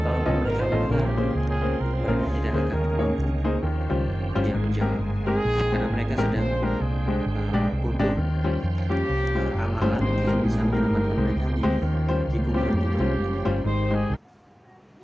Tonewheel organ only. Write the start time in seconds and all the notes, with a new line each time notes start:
Already playing: C#3 D#3 A3 F4
0.89 C#3 G#3 A#3 C5
2.72 D#3 A#3 C#4
3.63 F3 C4 G4
4.54 G#3 A#3 G#4
6.36 D3 G#3 G5
8.18 F3 C#4 C5
10.01 G#3 A#3 G4
11.82 F3 C#4 G4
13.65 D#3 G#3 G4